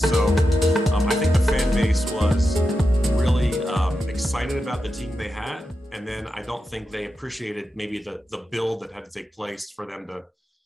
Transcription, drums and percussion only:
0.03 cross-stick, closed hi-hat, low conga, shaker
0.13 kick, open hi-hat, shaker
0.27 closed hi-hat, high conga, shaker
0.37 kick, cross-stick, closed hi-hat, low conga, shaker
0.52 closed hi-hat, shaker
0.62 open hi-hat, shaker
0.75 cross-stick, high conga, shaker
0.86 kick, closed hi-hat, shaker
0.99 closed hi-hat, high conga, shaker
1.11 cross-stick, open hi-hat, shaker
1.24 closed hi-hat, shaker
1.34 kick, closed hi-hat, shaker
1.48 cross-stick, closed hi-hat, high conga, shaker
1.59 open hi-hat, shaker
1.72 closed hi-hat, high conga, shaker
1.83 kick, shaker
1.97 shaker
2.07 shaker
2.21 high conga, shaker
2.31 kick, shaker
2.45 shaker
2.56 high conga, shaker
2.69 high conga, shaker
2.79 kick, shaker
2.94 shaker
3.04 high conga, low conga, shaker
3.18 shaker
3.27 kick, low conga, shaker
3.42 high conga, low conga, shaker
3.52 shaker
3.66 shaker
3.76 kick, shaker
3.90 low conga, shaker
4.00 kick, shaker
4.14 high conga, shaker
4.25 kick, low conga, shaker
4.39 shaker
4.49 shaker
4.62 high conga, shaker
4.73 kick, shaker
4.87 high conga, shaker
4.98 shaker
5.12 shaker
5.22 kick, shaker
5.36 high conga, shaker
5.46 shaker
5.60 high conga, shaker
5.70 kick, shaker
5.84 shaker
5.95 shaker
6.08 high conga, shaker
6.18 kick, shaker
6.33 shaker
6.43 high conga, shaker
6.56 high conga, shaker
6.67 kick, shaker
6.81 shaker
6.91 high conga, low conga, shaker
7.05 shaker
7.15 kick, low conga, shaker
7.29 high conga, low conga, shaker
7.39 shaker
7.53 shaker
7.64 kick, shaker
7.77 low conga, shaker
7.88 kick, shaker
8.01 high conga, shaker
8.12 kick, low conga, shaker
8.27 shaker
8.36 high conga, shaker
8.49 high conga, shaker
8.60 kick, shaker
8.74 high conga, shaker
8.85 shaker
8.99 shaker
9.09 kick, shaker
9.23 high conga, shaker
9.33 shaker
9.46 high conga, shaker

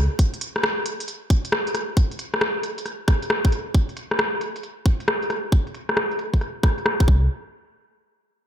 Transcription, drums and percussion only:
0.19 kick, closed hi-hat
0.34 closed hi-hat
0.41 closed hi-hat
0.56 cross-stick
0.63 cross-stick
0.86 closed hi-hat
1.00 closed hi-hat
1.08 closed hi-hat
1.30 kick, closed hi-hat
1.45 closed hi-hat
1.52 cross-stick
1.67 closed hi-hat
1.75 cross-stick, closed hi-hat
1.97 kick, closed hi-hat
2.11 closed hi-hat
2.19 closed hi-hat
2.34 cross-stick
2.41 cross-stick
2.63 closed hi-hat
2.78 closed hi-hat
2.86 cross-stick, closed hi-hat
3.08 kick, cross-stick, closed hi-hat
3.22 closed hi-hat
3.30 cross-stick
3.45 kick, closed hi-hat
3.52 closed hi-hat
3.74 kick, closed hi-hat
3.89 closed hi-hat
3.97 closed hi-hat
4.11 cross-stick
4.19 cross-stick
4.41 closed hi-hat
4.56 closed hi-hat
4.63 closed hi-hat
4.86 kick, closed hi-hat
5.00 closed hi-hat
5.08 cross-stick
5.22 closed hi-hat
5.30 cross-stick, closed hi-hat
5.52 kick, closed hi-hat
5.67 closed hi-hat
5.74 closed hi-hat
5.89 cross-stick
5.97 cross-stick
6.11 closed hi-hat
6.19 closed hi-hat
6.34 kick, closed hi-hat
6.41 cross-stick, closed hi-hat
6.63 kick, cross-stick, closed hi-hat
6.78 closed hi-hat
6.86 cross-stick
7.00 kick, closed hi-hat
7.08 kick

